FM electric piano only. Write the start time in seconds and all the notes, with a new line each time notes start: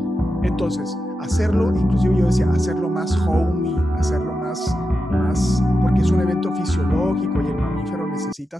Already playing: G3 B3 D4 E4
1.51 G3 A3 D4 F#4
3.31 A3 B3 E4 F#4
5.10 G3 A3 D4 F#4
6.89 G3 B3 D4 E4